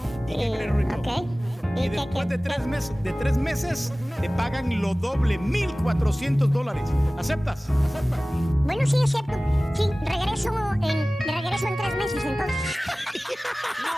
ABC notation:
X:1
M:4/4
L:1/16
Q:1/4=94
K:Bbm
V:1 name="Lead electric guitar"
z16 | z16 | z16 | z16 |
z4 d2 e2 d2 B2 A2 c2 |]
V:2 name="Tine electric piano"
z16 | z16 | z16 | z8 z2 e2 _f2 a2 |
z16 |]
V:3 name="Tine electric piano"
[E,A,CDF]2 z [E,A,CDF]4- [E,A,CDF] z2 [E,A,CDF]4 z2 | [E,A,CDE]2 z [E,A,CDA]4- [E,A,CDA] z2 [E,A,CDE]4 z2 | [_F,A,_CEG]2 z [F,A,CEG]4- [F,A,CEG] z2 [F,A,CEA]4 z2 | [_F,A,_CEG]2 z [F,A,CEG]4- [F,A,CEG] z2 [E,F,A,CA]4 z2 |
[D,A,B,CF]4- [D,A,B,CF] z4 z [D,A,B,CF]4 [D,=G,B,CF]2 |]
V:4 name="Fingered electric bass" clef=bass
B,,, z A,,, z D,, B,,, z B,,2 z F,, B,,, z F,,2 z | B,,, z A,,, z D,, B,,, z B,,2 z F,, B,,, z F,,2 z | D,, z _C,, z _F,, D,, z D,2 z A,,, D,, z A,,,2 z | D,, z _C,, z _F,, D,, z D,2 z A,,, D,, _F,,, G,,, A,,, B,,, |
B,,,3 A,,3 B,,2 B,,2 A,,, z B,,, z E,, z |]